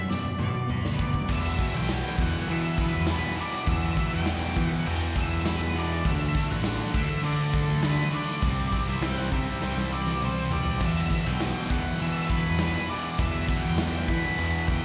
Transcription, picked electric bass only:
0, 0, Header, 1, 2, 480
1, 0, Start_track
1, 0, Key_signature, 1, "minor"
1, 0, Tempo, 595238
1, 1045, Time_signature, 4, 2, 24, 8
1, 11973, End_track
2, 0, Start_track
2, 0, Title_t, "Picked electric bass"
2, 0, Program_c, 0, 34
2, 0, Note_on_c, 0, 42, 90
2, 191, Note_off_c, 0, 42, 0
2, 320, Note_on_c, 0, 47, 90
2, 546, Note_off_c, 0, 47, 0
2, 687, Note_on_c, 0, 38, 88
2, 910, Note_off_c, 0, 38, 0
2, 1043, Note_on_c, 0, 40, 91
2, 1267, Note_off_c, 0, 40, 0
2, 1409, Note_on_c, 0, 35, 84
2, 1630, Note_off_c, 0, 35, 0
2, 1761, Note_on_c, 0, 40, 84
2, 1874, Note_off_c, 0, 40, 0
2, 2013, Note_on_c, 0, 52, 89
2, 2343, Note_off_c, 0, 52, 0
2, 2373, Note_on_c, 0, 40, 93
2, 2591, Note_off_c, 0, 40, 0
2, 2961, Note_on_c, 0, 40, 93
2, 3184, Note_off_c, 0, 40, 0
2, 3332, Note_on_c, 0, 40, 78
2, 3662, Note_off_c, 0, 40, 0
2, 3680, Note_on_c, 0, 52, 82
2, 3792, Note_off_c, 0, 52, 0
2, 3928, Note_on_c, 0, 40, 103
2, 4852, Note_off_c, 0, 40, 0
2, 4879, Note_on_c, 0, 38, 96
2, 5103, Note_off_c, 0, 38, 0
2, 5250, Note_on_c, 0, 33, 91
2, 5469, Note_off_c, 0, 33, 0
2, 5598, Note_on_c, 0, 38, 87
2, 5711, Note_off_c, 0, 38, 0
2, 5844, Note_on_c, 0, 50, 93
2, 6178, Note_off_c, 0, 50, 0
2, 6206, Note_on_c, 0, 38, 88
2, 6427, Note_off_c, 0, 38, 0
2, 6792, Note_on_c, 0, 36, 91
2, 7020, Note_off_c, 0, 36, 0
2, 7159, Note_on_c, 0, 36, 75
2, 7495, Note_off_c, 0, 36, 0
2, 7514, Note_on_c, 0, 48, 86
2, 7629, Note_off_c, 0, 48, 0
2, 7759, Note_on_c, 0, 36, 91
2, 8689, Note_off_c, 0, 36, 0
2, 8717, Note_on_c, 0, 40, 98
2, 8943, Note_off_c, 0, 40, 0
2, 9081, Note_on_c, 0, 35, 84
2, 9305, Note_off_c, 0, 35, 0
2, 9439, Note_on_c, 0, 40, 89
2, 9553, Note_off_c, 0, 40, 0
2, 9689, Note_on_c, 0, 52, 88
2, 10022, Note_off_c, 0, 52, 0
2, 10051, Note_on_c, 0, 40, 87
2, 10271, Note_off_c, 0, 40, 0
2, 10634, Note_on_c, 0, 40, 97
2, 10862, Note_off_c, 0, 40, 0
2, 11011, Note_on_c, 0, 40, 89
2, 11344, Note_off_c, 0, 40, 0
2, 11355, Note_on_c, 0, 52, 87
2, 11471, Note_off_c, 0, 52, 0
2, 11603, Note_on_c, 0, 40, 94
2, 11973, Note_off_c, 0, 40, 0
2, 11973, End_track
0, 0, End_of_file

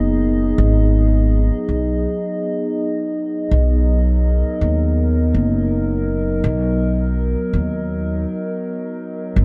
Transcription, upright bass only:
0, 0, Header, 1, 2, 480
1, 0, Start_track
1, 0, Key_signature, 5, "minor"
1, 0, Tempo, 731707
1, 382, Time_signature, 4, 2, 24, 8
1, 6197, End_track
2, 0, Start_track
2, 0, Title_t, "Upright bass"
2, 0, Program_c, 0, 32
2, 0, Note_on_c, 0, 30, 83
2, 364, Note_off_c, 0, 30, 0
2, 382, Note_on_c, 0, 32, 95
2, 976, Note_off_c, 0, 32, 0
2, 1105, Note_on_c, 0, 35, 81
2, 1344, Note_off_c, 0, 35, 0
2, 2305, Note_on_c, 0, 35, 94
2, 2897, Note_off_c, 0, 35, 0
2, 3026, Note_on_c, 0, 39, 83
2, 3485, Note_off_c, 0, 39, 0
2, 3505, Note_on_c, 0, 30, 82
2, 4205, Note_off_c, 0, 30, 0
2, 4223, Note_on_c, 0, 35, 95
2, 4816, Note_off_c, 0, 35, 0
2, 4942, Note_on_c, 0, 39, 81
2, 5403, Note_off_c, 0, 39, 0
2, 6142, Note_on_c, 0, 32, 96
2, 6197, Note_off_c, 0, 32, 0
2, 6197, End_track
0, 0, End_of_file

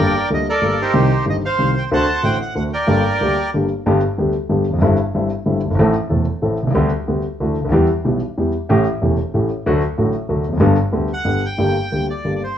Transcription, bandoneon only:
0, 0, Header, 1, 2, 480
1, 0, Start_track
1, 0, Key_signature, -2, "minor"
1, 0, Tempo, 323102
1, 1420, Time_signature, 3, 2, 24, 8
1, 5740, Key_signature, 1, "major"
1, 18680, End_track
2, 0, Start_track
2, 0, Title_t, "Bandoneon"
2, 0, Program_c, 0, 23
2, 0, Note_on_c, 0, 70, 60
2, 0, Note_on_c, 0, 74, 63
2, 0, Note_on_c, 0, 79, 87
2, 431, Note_off_c, 0, 79, 0
2, 436, Note_off_c, 0, 70, 0
2, 436, Note_off_c, 0, 74, 0
2, 503, Note_on_c, 0, 75, 75
2, 707, Note_off_c, 0, 75, 0
2, 732, Note_on_c, 0, 70, 62
2, 732, Note_on_c, 0, 74, 84
2, 743, Note_on_c, 0, 69, 61
2, 1210, Note_off_c, 0, 74, 0
2, 1211, Note_on_c, 0, 63, 59
2, 1213, Note_on_c, 0, 67, 60
2, 1214, Note_on_c, 0, 72, 80
2, 1385, Note_off_c, 0, 70, 0
2, 1391, Note_off_c, 0, 69, 0
2, 1862, Note_off_c, 0, 63, 0
2, 1863, Note_off_c, 0, 67, 0
2, 1864, Note_off_c, 0, 72, 0
2, 1925, Note_on_c, 0, 75, 81
2, 2026, Note_off_c, 0, 75, 0
2, 2159, Note_on_c, 0, 77, 94
2, 2168, Note_on_c, 0, 72, 70
2, 2590, Note_off_c, 0, 77, 0
2, 2638, Note_on_c, 0, 79, 79
2, 2739, Note_off_c, 0, 79, 0
2, 2817, Note_off_c, 0, 72, 0
2, 2868, Note_on_c, 0, 81, 99
2, 2869, Note_on_c, 0, 78, 67
2, 2880, Note_on_c, 0, 72, 75
2, 3304, Note_off_c, 0, 81, 0
2, 3339, Note_on_c, 0, 79, 93
2, 3527, Note_off_c, 0, 78, 0
2, 3533, Note_off_c, 0, 72, 0
2, 3556, Note_off_c, 0, 79, 0
2, 3593, Note_on_c, 0, 78, 87
2, 3780, Note_off_c, 0, 78, 0
2, 3802, Note_on_c, 0, 78, 89
2, 3911, Note_off_c, 0, 78, 0
2, 4056, Note_on_c, 0, 79, 86
2, 4062, Note_on_c, 0, 70, 60
2, 4074, Note_on_c, 0, 74, 62
2, 5199, Note_off_c, 0, 79, 0
2, 5202, Note_off_c, 0, 70, 0
2, 5208, Note_off_c, 0, 74, 0
2, 16537, Note_on_c, 0, 78, 88
2, 17021, Note_on_c, 0, 79, 87
2, 17025, Note_off_c, 0, 78, 0
2, 17926, Note_off_c, 0, 79, 0
2, 17974, Note_on_c, 0, 74, 64
2, 18333, Note_off_c, 0, 74, 0
2, 18355, Note_on_c, 0, 74, 49
2, 18460, Note_off_c, 0, 74, 0
2, 18476, Note_on_c, 0, 72, 72
2, 18680, Note_off_c, 0, 72, 0
2, 18680, End_track
0, 0, End_of_file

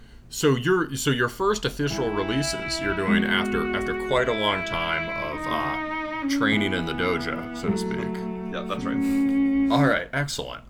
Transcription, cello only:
0, 0, Header, 1, 2, 480
1, 0, Start_track
1, 0, Key_signature, 4, "major"
1, 0, Tempo, 1200000
1, 750, Time_signature, 4, 2, 24, 8
1, 1226, Tempo, 1151631
1, 3146, Tempo, 1123596
1, 4115, End_track
2, 0, Start_track
2, 0, Title_t, "Cello"
2, 0, Program_c, 0, 42
2, 747, Note_on_c, 0, 64, 50
2, 1230, Note_on_c, 0, 66, 49
2, 1236, Note_off_c, 0, 64, 0
2, 1704, Note_off_c, 0, 66, 0
2, 1707, Note_on_c, 0, 64, 57
2, 2174, Note_off_c, 0, 64, 0
2, 2184, Note_on_c, 0, 63, 55
2, 2543, Note_on_c, 0, 61, 52
2, 2549, Note_off_c, 0, 63, 0
2, 2667, Note_on_c, 0, 59, 54
2, 2673, Note_off_c, 0, 61, 0
2, 3143, Note_on_c, 0, 57, 51
2, 3150, Note_off_c, 0, 59, 0
2, 3629, Note_on_c, 0, 61, 66
2, 3635, Note_off_c, 0, 57, 0
2, 4106, Note_off_c, 0, 61, 0
2, 4115, End_track
0, 0, End_of_file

